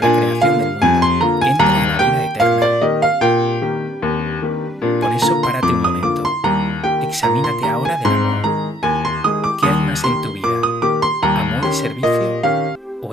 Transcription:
X:1
M:2/4
L:1/16
Q:1/4=75
K:Eb
V:1 name="Upright piano"
a2 f2 a c' b a | b2 g2 f d e f | g8- | g a b c' d' e' d' c' |
b2 g2 b c' b a | c'2 b2 a c' e' d' | e'2 c'2 d' e' d' c' | b2 c'2 e2 f2 |]
V:2 name="Upright piano" clef=bass
[B,,D]2 [D,B,F]2 F,,2 [D,B,F]2 | [E,,G,]2 [E,B,G]2 B,,2 [E,B,G]2 | B,,2 [E,B,G]2 E,,2 [E,B,G]2 | [B,,D]2 [D,B,F]2 F,,2 [D,B,F]2 |
[E,,G,]2 [E,B,G]2 B,,2 [E,B,G]2 | [A,,C]2 [E,A,A]2 E,,2 [E,A,A]2 | [E,,G,]2 [E,B,G]2 B,,2 [E,B,G]2 | [E,,G,]2 [E,_DG]2 B,,2 [E,DG]2 |]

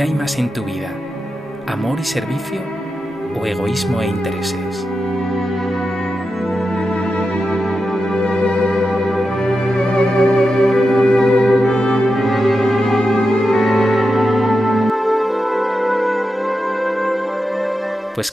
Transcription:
X:1
M:6/8
L:1/8
Q:3/8=41
K:C#m
V:1 name="Cello"
C3 E3 | [K:F#m] G3 =G2 F | E3 B3 | d3 B2 A |
G3 F z2 |]
V:2 name="Cello"
G, C G, C G, C | [K:F#m] z C2 C C2 | z D3 D2 | D D2 C C2 |
C C3 C2 |]
V:3 name="Cello" clef=bass
C, E, C, E, D, E, | [K:F#m] z3 B,3 | A,3 G,3 | =G, F, G, ^G,3 |
C B, A, C B, A, |]
V:4 name="Cello" clef=bass
C,3 C,3 | [K:F#m] F,,3 F,,3 | F,,3 F,,3 | B,,3 B,,3 |
A,,3 A,,3 |]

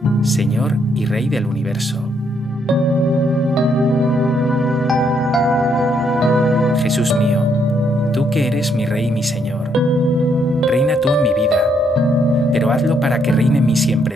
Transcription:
X:1
M:4/4
L:1/8
Q:"Swing 16ths" 1/4=68
K:Cm
V:1 name="Tine electric piano"
z6 _d2 | e3 g f2 ^d2 | d4 z2 _c2 | c d e6 |]
V:2 name="Tine electric piano" clef=bass
[B,,D,A,]6 [_D,_F,_C]2 | [C,E,B,]6 [=B,,^D,=A,] z | [B,,D,A,]3 z3 [_D,_F,_C] z | z3 [C,E,B,]3 [=B,,^D,=A,]2 |]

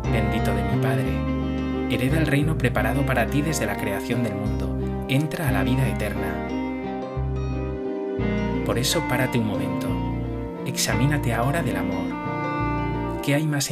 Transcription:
X:1
M:4/4
L:1/16
Q:"Swing 16ths" 1/4=88
K:Cm
V:1 name="Steel-string acoustic guitar"
c2 e2 z2 c2 z c z c2 z3 | z B z c2 z B z c2 B z4 z | z B z c2 z B z2 c z e2 z3 | z B z c2 z B z c2 B z4 z |
z B z c2 z B z2 c z d2 z3 |]
V:2 name="Cello"
B,4 C3 C6- C z2 | C2 A,2 B,2 C4 z6 | C2 A,2 B,2 C4 z6 | A,2 C2 D3 C6- C z2 |
D2 B,2 C3 D6- D z2 |]
V:3 name="Nylon-string guitar"
[C,G,B,EG]2 [B,EG]2 [C,G,B,EG]2 [B,EG]2 [G,B,EG]2 [B,EG]2 [C,G,B,EG]4 | [C,CEG]4 [G,CEG]2 [CEG]2 [C,G,CEG]4 [G,CEG]2 [CEG]2 | [C,CEG]4 [G,CEG]2 [CEG]2 [C,G,CEG]4 [G,CEG]2 [CEG]2 | [B,,D,F,B,DB]4 [F,B,DB]2 [F,B,DB]2 [B,,D,F,B,DB]4 [F,B,DB]2 [F,B,DB]2 |
[B,,D,F,B,DB]4 [F,B,DB]2 [F,B,DB]2 [B,,D,F,B,DB]4 [F,B,DB]4 |]
V:4 name="Fingered electric bass" clef=bass
C,,2 C,,2 C,2 D,,6 C,, z B,,,2 | C,,8- C,, z C,,4 z2 | C,,8- C,, z C,,4 z2 | B,,,8- B,,, z B,,,4 z2 |
B,,,8- B,,, z B,,,4 z2 |]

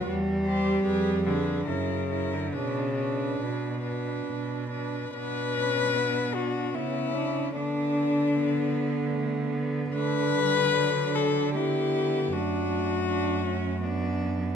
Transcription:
X:1
M:3/4
L:1/16
Q:1/4=75
K:Bm
V:1 name="Cello"
z2 =c2 _c2 c2 ^A2 A2 | B2 B4 B4 B2 | B6 F2 E4 | D8- D2 z2 |
B6 A2 G4 | F8- F2 z2 |]
V:2 name="Cello"
z2 G2 _A2 A2 E2 E2 | D2 D4 D4 D2 | D4 B,4 B,2 D2 | D4 B,8 |
D4 D4 E4 | D4 D2 C2 B,4 |]
V:3 name="Cello"
G,6 D,2 C,3 D, | C,4 B,,6 z2 | B,2 C2 D2 D2 C4 | B,4 B,4 A,2 B,2 |
A,2 G,2 F,4 B,4 | A,2 A,6 D4 |]
V:4 name="Cello" clef=bass
E,,4 =F,,4 ^F,,4 | B,,4 B,,4 B,,4 | B,,8 C,4 | D,12 |
D,12 | F,,12 |]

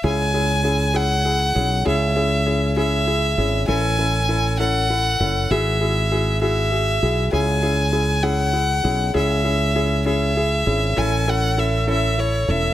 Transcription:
X:1
M:6/8
L:1/8
Q:3/8=66
K:C#phr
V:1 name="Violin"
g3 f3 | e3 e3 | g3 f3 | e3 e3 |
g3 f3 | e3 e3 | g f e e c e |]
V:2 name="Upright piano"
[CEG] [CEG] [CEG] [CEG] [EG] [CEG] | [CEG] [CEG] [CEG] [CEG] [EG] [CEG] | [CEA] [CEA] [CEA] [CEA] [EA] [CEA] | [EFG] [EFG] [EFG] [EFG] [FG] [EFG] |
[CEG] [CEG] [CEG] [CEG] [EG] [CEG] | [CEG] [CEG] [CEG] [CEG] [EG] [CEG] | [CEA] [CEA] [CEA] [CEA] [EA] [CEA] |]
V:3 name="Fretless electric bass" clef=bass
C,,4- C,, B,,, | C,,4- C,, G,,, | A,,,4- A,,, F,,, | G,,,4- G,,, B,,, |
C,,4- C,, B,,, | C,,4- C,, G,,, | A,,,4- A,,, E,,, |]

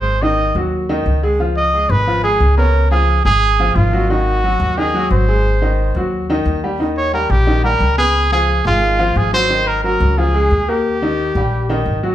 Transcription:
X:1
M:4/4
L:1/8
Q:1/4=178
K:Abmix
V:1 name="Trumpet"
c e2 z4 z | z e2 _c2 A2 B- | B A2 A3 F2 | G4 A2 c2- |
c4 z4 | z d B =G2 B2 A- | A A2 F3 A c- | c B B2 A3 =G- |
=G6 z2 |]
V:2 name="Upright piano"
[A,A] [E,E]2 [G,G]2 [E,E]2 [A,A] | [F,F]2 [A,A]2 [F,F] [A,A]2 [_Cd]- | [_Cd] [F,F]2 [A,A]2 [F,F]2 [G,G] | [E,E]2 [G,G]2 [E,E] [G,G]2 [A,A]- |
[A,A] [E,E]2 [G,G]2 [E,E]2 [=G,=G] | [E,E]2 [=G,=G]2 [E,E] [G,G]2 [_C_c]- | [_C_c] [F,F]2 [A,A]2 [F,F]2 [G,G] | [E,E]2 [G,G]2 [F,F] [A,A]2 [B,B]- |
[B,B] [E,E]2 [=G,=G]2 [E,E]2 [_G,_G] |]
V:3 name="Upright bass" clef=bass
A,,,3 E,,3 D,,2- | D,,3 A,,,3 D,,2- | D,,3 A,,,3 A,,,2- | A,,,3 E,,3 A,,,2- |
A,,,3 E,,3 E,,2- | E,,3 B,,,3 D,,2- | D,,3 A,,,3 A,,,2- | A,,,3 D,,3 E,,2- |
E,,3 B,,,3 A,,,2 |]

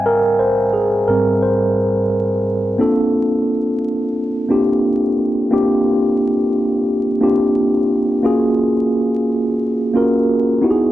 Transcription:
X:1
M:4/4
L:1/16
Q:"Swing 16ths" 1/4=88
K:Bbdor
V:1 name="Tine electric piano"
B2 c2 A2 B2 c6 z2 | [B,C=DF=A]6 z4 [B,CDFG]4- [B,CDFG] z | [B,C=DFG]6 z4 [B,CDFG]4- [B,CDFG] z | [B,DF_GA]6 z4 [B,DFGB]4 [=B,^D=E^F=G^G]2 |]
V:2 name="Tine electric piano" clef=bass
z6 [A,,G,C]6 z4 | z16 | z16 | z16 |]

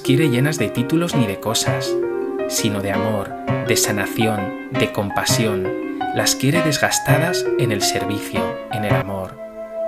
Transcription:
X:1
M:5/4
L:1/8
Q:1/4=166
K:Bbm
V:1 name="Grand piano"
z B z e B z d z f d | z B z e B z d z f d | z c z g c z e z a e | z c z g c z e z a e |
z B z f B z d z g d |]
V:2 name="Marimba"
F z D z D z4 z | F z D z D z4 z | G E D z D z4 z | G E D z D z4 z |
G F D z D z4 z |]
V:3 name="Cello" clef=bass
z6 B, z2 C, | z6 B, z2 C, | z6 C z2 C, | z6 C z2 C, |
z6 B, z2 C, |]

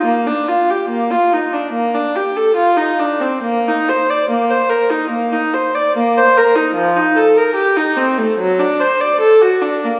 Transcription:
X:1
M:4/4
L:1/16
Q:1/4=73
K:Bb
V:1 name="Viola"
B, D F G B, F E D B, D G A F E D C | B, E c d B, c B E B, E c d B, c B E | F, E A B G E C A, ^F, D c d A ^F D B, |]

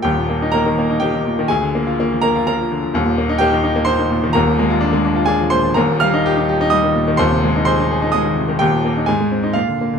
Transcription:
X:1
M:3/4
L:1/16
Q:1/4=127
K:Eb
V:1 name="Grand piano"
[Gg]4 [Bb]4 [Gg]4 | [Aa]6 [Bb]2 [Bb]4 | z4 [Gg]4 [cc']4 | [Bb]8 [Aa]2 [cc']2 |
[Bb]2 [ff']6 [ee']4 | [cc']4 [cc']4 [ee']4 | [Gg]4 [Aa]4 [Ff]4 |]
V:2 name="Grand piano" clef=bass
[E,,,E,,] B,, B, E B, E, B, E B, E, B,, E, | D,, D, B, F B, F, B, F B, F, D, F, | [E,,,E,,] B,, B, E B, E, E B, E E, B,, E, | [E,,,E,,] B,, A, F D A, D F D F, B,, F, |
[E,,,E,,] B,, G, E G E G E G, E, B,, E, | [E,,,E,,] C, A, E A E A E A, E, C, E, | [E,,,E,,] B,, B, E A,, A, C E B,, D, B, D, |]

